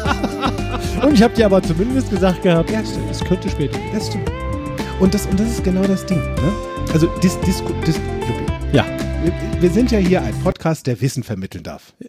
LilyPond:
<<
  \new Staff \with { instrumentName = "Clean electric guitar" } { \time 4/4 \key f \major \tempo 4 = 114 g'4 f'4 g'4 r4 | a'2 a'4 a'4 | c''4 a'8 g'4. d''8 d''8 | c''4 c''4 a'8. g'8. a'8 |
e'8 e'2. r8 | }
  \new Staff \with { instrumentName = "Synth pluck" } { \time 4/4 \key f \major e'8 d'8 g'8 r16 f'8 f'16 e'8 f'8 g'8 | e'8 cis'8 e'8 r16 d'8 e'16 d'8 e'8 g'8 | e'8 d'8 f'8 r16 e'8 e'16 d'8 e'8 g'8 | r16 f'8 d'8 e'8 f'8 f'8 e'8 f'8 d'16 |
r16 e'8 c'8 d'8 e'8 e'8 d'8 e'8 c'16 | }
  \new Staff \with { instrumentName = "String machine" } { \time 4/4 \key f \major <g a d'>1 | <e cis'>1 | <c g d' e'>1 | <a c' f'>1 |
<c e' g'>1 | }
  \new Staff \with { instrumentName = "Upright bass" } { \clef bass \time 4/4 \key f \major g,,8 r16 g,,16 g,,8 g,,8 g,,8 g,,8 g,,8 g,,8 | a,,8 r16 a,,16 a,,8 a,,8 a,,8 a,,8 a,,8 a,,8 | c,8 r16 c,16 c,8 c,8 c,8 c,8 c,8 c,8 | f,,8 r16 f,,16 f,,8 f,,8 f,,8 f,,8 f,,8 f,,8 |
c,8 r16 c,16 c,8 c,8 c,8 c,8 c,8 c,8 | }
  \new DrumStaff \with { instrumentName = "Drums" } \drummode { \time 4/4 <hh bd>16 hh16 hh16 hh16 <hh sn>16 hh16 <hho bd>16 hh16 <hh bd>16 hh16 <hh bd>16 hh16 <hh sn>16 hh16 hho16 hh16 | <hh bd>16 hh16 hh16 hh16 <hc hh sn>16 hh16 hho16 hh16 <hh bd>16 hh16 <hh bd>16 hh16 <hc hh sn>16 hh16 hho16 hh16 | <hh bd>16 hh16 hh16 hh16 <hc hh sn>16 hh16 <hh bd>16 hh16 <hh bd>16 hh16 <hh bd>16 hh16 <hc hh sn>16 hh16 hho16 hh16 | <cymc hh bd>16 hh16 hh16 hh16 <hc hh sn>16 hh16 hh16 hh16 <hh bd>16 hh16 hh16 hh16 <hc hh sn>16 hh16 hho16 hh16 |
<hh bd>16 hh16 hh16 hh16 <hc hh sn>16 hh16 <hh bd>16 hh16 <hh bd>16 hh16 hh16 hh16 <hc hh sn>16 hh16 hho16 hh16 | }
>>